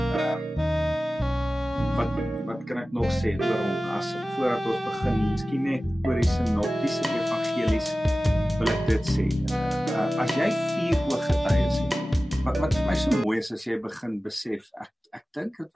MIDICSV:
0, 0, Header, 1, 6, 480
1, 0, Start_track
1, 0, Tempo, 810811
1, 1765, Time_signature, 4, 2, 24, 8
1, 7836, End_track
2, 0, Start_track
2, 0, Title_t, "Clean electric guitar"
2, 0, Program_c, 0, 27
2, 87, Note_on_c, 0, 63, 63
2, 92, Note_on_c, 0, 70, 79
2, 95, Note_on_c, 0, 73, 81
2, 309, Note_off_c, 0, 63, 0
2, 312, Note_off_c, 0, 70, 0
2, 313, Note_off_c, 0, 73, 0
2, 1285, Note_on_c, 0, 63, 62
2, 1292, Note_on_c, 0, 70, 58
2, 1296, Note_on_c, 0, 73, 72
2, 1418, Note_off_c, 0, 63, 0
2, 1421, Note_off_c, 0, 70, 0
2, 1423, Note_off_c, 0, 73, 0
2, 2009, Note_on_c, 0, 67, 63
2, 2014, Note_on_c, 0, 69, 71
2, 2017, Note_on_c, 0, 76, 69
2, 2230, Note_off_c, 0, 67, 0
2, 2233, Note_off_c, 0, 69, 0
2, 2234, Note_off_c, 0, 76, 0
2, 3579, Note_on_c, 0, 76, 52
2, 3586, Note_on_c, 0, 69, 40
2, 3590, Note_on_c, 0, 67, 43
2, 3662, Note_off_c, 0, 76, 0
2, 3665, Note_off_c, 0, 69, 0
2, 3667, Note_off_c, 0, 67, 0
2, 3930, Note_on_c, 0, 66, 66
2, 3934, Note_on_c, 0, 68, 75
2, 3939, Note_on_c, 0, 75, 66
2, 4151, Note_off_c, 0, 66, 0
2, 4153, Note_off_c, 0, 68, 0
2, 4155, Note_off_c, 0, 75, 0
2, 5121, Note_on_c, 0, 66, 56
2, 5126, Note_on_c, 0, 68, 68
2, 5131, Note_on_c, 0, 75, 73
2, 5255, Note_off_c, 0, 66, 0
2, 5258, Note_off_c, 0, 68, 0
2, 5261, Note_off_c, 0, 75, 0
2, 5843, Note_on_c, 0, 63, 70
2, 5850, Note_on_c, 0, 70, 73
2, 5852, Note_on_c, 0, 73, 72
2, 5937, Note_off_c, 0, 63, 0
2, 5937, Note_on_c, 0, 64, 70
2, 5939, Note_off_c, 0, 70, 0
2, 5939, Note_on_c, 0, 71, 73
2, 5941, Note_off_c, 0, 73, 0
2, 5941, Note_on_c, 0, 74, 72
2, 6067, Note_off_c, 0, 64, 0
2, 6071, Note_off_c, 0, 71, 0
2, 6072, Note_off_c, 0, 74, 0
2, 7429, Note_on_c, 0, 74, 59
2, 7430, Note_on_c, 0, 71, 55
2, 7439, Note_on_c, 0, 64, 43
2, 7506, Note_off_c, 0, 74, 0
2, 7507, Note_off_c, 0, 71, 0
2, 7511, Note_off_c, 0, 64, 0
2, 7764, Note_on_c, 0, 62, 72
2, 7771, Note_on_c, 0, 69, 75
2, 7774, Note_on_c, 0, 72, 85
2, 7836, Note_off_c, 0, 62, 0
2, 7836, Note_off_c, 0, 69, 0
2, 7836, Note_off_c, 0, 72, 0
2, 7836, End_track
3, 0, Start_track
3, 0, Title_t, "Tenor saxophone"
3, 0, Program_c, 1, 66
3, 0, Note_on_c, 1, 58, 95
3, 78, Note_off_c, 1, 58, 0
3, 104, Note_on_c, 1, 63, 88
3, 198, Note_off_c, 1, 63, 0
3, 344, Note_on_c, 1, 63, 97
3, 721, Note_on_c, 1, 61, 90
3, 729, Note_off_c, 1, 63, 0
3, 1536, Note_off_c, 1, 61, 0
3, 1790, Note_on_c, 1, 60, 84
3, 1885, Note_off_c, 1, 60, 0
3, 2020, Note_on_c, 1, 65, 88
3, 2504, Note_on_c, 1, 67, 98
3, 2513, Note_off_c, 1, 65, 0
3, 3455, Note_off_c, 1, 67, 0
3, 3704, Note_on_c, 1, 59, 76
3, 3894, Note_on_c, 1, 63, 65
3, 3903, Note_off_c, 1, 59, 0
3, 3944, Note_on_c, 1, 64, 99
3, 3953, Note_off_c, 1, 63, 0
3, 4175, Note_off_c, 1, 64, 0
3, 4184, Note_on_c, 1, 64, 99
3, 4569, Note_on_c, 1, 63, 96
3, 4578, Note_off_c, 1, 64, 0
3, 5381, Note_off_c, 1, 63, 0
3, 5624, Note_on_c, 1, 59, 90
3, 5866, Note_on_c, 1, 64, 93
3, 5875, Note_off_c, 1, 59, 0
3, 6094, Note_off_c, 1, 64, 0
3, 6098, Note_on_c, 1, 64, 99
3, 6469, Note_on_c, 1, 62, 96
3, 6478, Note_off_c, 1, 64, 0
3, 7291, Note_off_c, 1, 62, 0
3, 7540, Note_on_c, 1, 63, 94
3, 7778, Note_on_c, 1, 68, 89
3, 7787, Note_off_c, 1, 63, 0
3, 7836, Note_off_c, 1, 68, 0
3, 7836, End_track
4, 0, Start_track
4, 0, Title_t, "Tine electric piano"
4, 0, Program_c, 2, 4
4, 0, Control_c, 2, 64, 127
4, 0, Note_on_c, 2, 47, 66
4, 0, Note_on_c, 2, 51, 54
4, 0, Note_on_c, 2, 54, 61
4, 0, Note_on_c, 2, 58, 64
4, 0, Note_on_c, 2, 61, 74
4, 747, Note_off_c, 2, 47, 0
4, 749, Note_off_c, 2, 51, 0
4, 753, Note_off_c, 2, 54, 0
4, 757, Note_off_c, 2, 58, 0
4, 760, Note_off_c, 2, 61, 0
4, 1042, Note_on_c, 2, 59, 62
4, 1049, Note_on_c, 2, 51, 59
4, 1055, Note_on_c, 2, 54, 60
4, 1063, Note_on_c, 2, 58, 66
4, 1070, Note_on_c, 2, 63, 68
4, 1722, Note_off_c, 2, 59, 0
4, 1725, Note_off_c, 2, 51, 0
4, 1728, Note_off_c, 2, 54, 0
4, 1732, Note_off_c, 2, 58, 0
4, 1736, Note_off_c, 2, 63, 0
4, 1763, Note_on_c, 2, 48, 65
4, 1772, Note_on_c, 2, 53, 56
4, 1774, Control_c, 2, 64, 0
4, 1778, Note_on_c, 2, 55, 59
4, 1784, Note_on_c, 2, 57, 59
4, 1792, Note_on_c, 2, 76, 67
4, 1871, Control_c, 2, 64, 127
4, 2668, Note_off_c, 2, 48, 0
4, 2673, Note_off_c, 2, 53, 0
4, 2676, Note_off_c, 2, 55, 0
4, 2679, Note_off_c, 2, 57, 0
4, 2683, Note_off_c, 2, 76, 0
4, 2962, Note_on_c, 2, 48, 62
4, 2969, Note_on_c, 2, 53, 55
4, 2975, Note_on_c, 2, 55, 57
4, 2982, Note_on_c, 2, 57, 57
4, 2990, Note_on_c, 2, 64, 68
4, 3642, Note_off_c, 2, 48, 0
4, 3645, Note_off_c, 2, 53, 0
4, 3648, Note_off_c, 2, 55, 0
4, 3652, Note_off_c, 2, 57, 0
4, 3656, Note_off_c, 2, 64, 0
4, 3682, Note_on_c, 2, 47, 66
4, 3688, Note_on_c, 2, 52, 54
4, 3693, Control_c, 2, 64, 0
4, 3696, Note_on_c, 2, 54, 61
4, 3703, Note_on_c, 2, 55, 49
4, 3710, Note_on_c, 2, 75, 62
4, 3737, Note_off_c, 2, 55, 0
4, 3741, Note_on_c, 2, 56, 52
4, 3778, Control_c, 2, 64, 127
4, 4588, Note_off_c, 2, 47, 0
4, 4591, Note_off_c, 2, 52, 0
4, 4595, Note_off_c, 2, 54, 0
4, 4602, Note_off_c, 2, 75, 0
4, 4618, Note_off_c, 2, 56, 0
4, 4878, Note_on_c, 2, 47, 63
4, 4883, Note_on_c, 2, 52, 58
4, 4892, Note_on_c, 2, 54, 56
4, 4898, Note_on_c, 2, 56, 59
4, 4906, Note_on_c, 2, 63, 71
4, 5357, Note_off_c, 2, 52, 0
4, 5358, Note_on_c, 2, 48, 76
4, 5362, Note_off_c, 2, 47, 0
4, 5364, Note_on_c, 2, 52, 63
4, 5369, Note_off_c, 2, 54, 0
4, 5372, Note_off_c, 2, 56, 0
4, 5372, Note_on_c, 2, 55, 65
4, 5374, Control_c, 2, 64, 0
4, 5375, Note_off_c, 2, 63, 0
4, 5378, Note_on_c, 2, 59, 64
4, 5386, Note_on_c, 2, 62, 82
4, 5469, Control_c, 2, 64, 127
4, 6266, Note_off_c, 2, 48, 0
4, 6269, Note_off_c, 2, 52, 0
4, 6273, Note_off_c, 2, 55, 0
4, 6276, Note_off_c, 2, 59, 0
4, 6280, Note_off_c, 2, 62, 0
4, 6802, Note_on_c, 2, 60, 66
4, 6808, Note_on_c, 2, 52, 58
4, 6818, Note_on_c, 2, 55, 58
4, 6822, Note_on_c, 2, 59, 59
4, 6830, Note_on_c, 2, 62, 74
4, 7482, Note_off_c, 2, 60, 0
4, 7485, Note_off_c, 2, 52, 0
4, 7490, Note_off_c, 2, 55, 0
4, 7492, Note_off_c, 2, 59, 0
4, 7496, Note_off_c, 2, 62, 0
4, 7517, Note_on_c, 2, 47, 67
4, 7523, Note_on_c, 2, 51, 58
4, 7532, Note_on_c, 2, 54, 62
4, 7534, Control_c, 2, 64, 0
4, 7537, Note_on_c, 2, 58, 66
4, 7547, Note_on_c, 2, 61, 70
4, 7623, Control_c, 2, 64, 127
4, 7836, Note_off_c, 2, 47, 0
4, 7836, Note_off_c, 2, 51, 0
4, 7836, Note_off_c, 2, 54, 0
4, 7836, Note_off_c, 2, 58, 0
4, 7836, Note_off_c, 2, 61, 0
4, 7836, End_track
5, 0, Start_track
5, 0, Title_t, "Fingered electric bass"
5, 0, Program_c, 3, 33
5, 0, Note_on_c, 3, 35, 82
5, 61, Note_off_c, 3, 35, 0
5, 334, Note_on_c, 3, 39, 79
5, 542, Note_off_c, 3, 39, 0
5, 708, Note_on_c, 3, 35, 95
5, 1009, Note_off_c, 3, 35, 0
5, 1054, Note_on_c, 3, 34, 77
5, 1379, Note_off_c, 3, 34, 0
5, 1775, Note_on_c, 3, 29, 100
5, 1982, Note_off_c, 3, 29, 0
5, 2973, Note_on_c, 3, 31, 78
5, 3181, Note_off_c, 3, 31, 0
5, 3454, Note_on_c, 3, 29, 81
5, 3662, Note_off_c, 3, 29, 0
5, 3689, Note_on_c, 3, 28, 85
5, 3899, Note_off_c, 3, 28, 0
5, 4894, Note_on_c, 3, 32, 76
5, 5219, Note_off_c, 3, 32, 0
5, 5376, Note_on_c, 3, 36, 78
5, 5793, Note_off_c, 3, 36, 0
5, 6814, Note_on_c, 3, 35, 80
5, 7021, Note_off_c, 3, 35, 0
5, 7295, Note_on_c, 3, 36, 81
5, 7502, Note_off_c, 3, 36, 0
5, 7529, Note_on_c, 3, 35, 89
5, 7739, Note_off_c, 3, 35, 0
5, 7836, End_track
6, 0, Start_track
6, 0, Title_t, "Drums"
6, 3684, Note_on_c, 9, 36, 86
6, 3689, Note_on_c, 9, 42, 68
6, 3744, Note_off_c, 9, 36, 0
6, 3748, Note_off_c, 9, 42, 0
6, 3827, Note_on_c, 9, 42, 42
6, 3886, Note_off_c, 9, 42, 0
6, 3924, Note_on_c, 9, 42, 51
6, 3983, Note_off_c, 9, 42, 0
6, 4069, Note_on_c, 9, 42, 46
6, 4128, Note_off_c, 9, 42, 0
6, 4163, Note_on_c, 9, 42, 68
6, 4172, Note_on_c, 9, 37, 82
6, 4222, Note_off_c, 9, 42, 0
6, 4231, Note_off_c, 9, 37, 0
6, 4302, Note_on_c, 9, 42, 50
6, 4362, Note_off_c, 9, 42, 0
6, 4407, Note_on_c, 9, 42, 53
6, 4466, Note_off_c, 9, 42, 0
6, 4544, Note_on_c, 9, 36, 71
6, 4548, Note_on_c, 9, 37, 30
6, 4548, Note_on_c, 9, 42, 39
6, 4604, Note_off_c, 9, 36, 0
6, 4607, Note_off_c, 9, 37, 0
6, 4608, Note_off_c, 9, 42, 0
6, 4652, Note_on_c, 9, 42, 83
6, 4711, Note_off_c, 9, 42, 0
6, 4766, Note_on_c, 9, 36, 85
6, 4784, Note_on_c, 9, 42, 43
6, 4825, Note_off_c, 9, 36, 0
6, 4843, Note_off_c, 9, 42, 0
6, 4882, Note_on_c, 9, 42, 51
6, 4889, Note_on_c, 9, 36, 90
6, 4941, Note_off_c, 9, 42, 0
6, 4948, Note_off_c, 9, 36, 0
6, 5031, Note_on_c, 9, 42, 47
6, 5090, Note_off_c, 9, 42, 0
6, 5127, Note_on_c, 9, 42, 60
6, 5133, Note_on_c, 9, 37, 101
6, 5187, Note_off_c, 9, 42, 0
6, 5193, Note_off_c, 9, 37, 0
6, 5259, Note_on_c, 9, 36, 85
6, 5270, Note_on_c, 9, 42, 45
6, 5318, Note_off_c, 9, 36, 0
6, 5329, Note_off_c, 9, 42, 0
6, 5368, Note_on_c, 9, 42, 61
6, 5377, Note_on_c, 9, 37, 29
6, 5427, Note_off_c, 9, 42, 0
6, 5436, Note_off_c, 9, 37, 0
6, 5510, Note_on_c, 9, 42, 41
6, 5569, Note_off_c, 9, 42, 0
6, 5613, Note_on_c, 9, 42, 68
6, 5672, Note_off_c, 9, 42, 0
6, 5750, Note_on_c, 9, 42, 44
6, 5809, Note_off_c, 9, 42, 0
6, 5846, Note_on_c, 9, 42, 61
6, 5905, Note_off_c, 9, 42, 0
6, 5988, Note_on_c, 9, 42, 37
6, 6048, Note_off_c, 9, 42, 0
6, 6085, Note_on_c, 9, 42, 75
6, 6094, Note_on_c, 9, 37, 85
6, 6144, Note_off_c, 9, 42, 0
6, 6153, Note_off_c, 9, 37, 0
6, 6221, Note_on_c, 9, 42, 46
6, 6280, Note_off_c, 9, 42, 0
6, 6326, Note_on_c, 9, 42, 49
6, 6385, Note_off_c, 9, 42, 0
6, 6465, Note_on_c, 9, 36, 72
6, 6469, Note_on_c, 9, 37, 32
6, 6469, Note_on_c, 9, 42, 42
6, 6525, Note_off_c, 9, 36, 0
6, 6528, Note_off_c, 9, 37, 0
6, 6529, Note_off_c, 9, 42, 0
6, 6573, Note_on_c, 9, 42, 80
6, 6633, Note_off_c, 9, 42, 0
6, 6687, Note_on_c, 9, 36, 88
6, 6704, Note_on_c, 9, 42, 39
6, 6746, Note_off_c, 9, 36, 0
6, 6763, Note_off_c, 9, 42, 0
6, 6802, Note_on_c, 9, 42, 51
6, 6809, Note_on_c, 9, 36, 96
6, 6861, Note_off_c, 9, 42, 0
6, 6868, Note_off_c, 9, 36, 0
6, 6952, Note_on_c, 9, 42, 44
6, 7012, Note_off_c, 9, 42, 0
6, 7049, Note_on_c, 9, 42, 64
6, 7055, Note_on_c, 9, 37, 89
6, 7108, Note_off_c, 9, 42, 0
6, 7114, Note_off_c, 9, 37, 0
6, 7178, Note_on_c, 9, 36, 92
6, 7191, Note_on_c, 9, 42, 41
6, 7238, Note_off_c, 9, 36, 0
6, 7250, Note_off_c, 9, 42, 0
6, 7289, Note_on_c, 9, 42, 56
6, 7297, Note_on_c, 9, 37, 30
6, 7348, Note_off_c, 9, 42, 0
6, 7357, Note_off_c, 9, 37, 0
6, 7429, Note_on_c, 9, 42, 39
6, 7488, Note_off_c, 9, 42, 0
6, 7525, Note_on_c, 9, 36, 81
6, 7530, Note_on_c, 9, 42, 70
6, 7584, Note_off_c, 9, 36, 0
6, 7589, Note_off_c, 9, 42, 0
6, 7666, Note_on_c, 9, 42, 46
6, 7725, Note_off_c, 9, 42, 0
6, 7764, Note_on_c, 9, 42, 65
6, 7823, Note_off_c, 9, 42, 0
6, 7836, End_track
0, 0, End_of_file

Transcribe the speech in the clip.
Ehm um, wat wat kan ek nog sê oor hom as voordat ons begin, miskien net oor die sinoptiese evangelies wil ek dit sê. Uh, as jy vier ooggetuies het, wat wat vir my so mooi is as jy begin besef, ek ek dink dit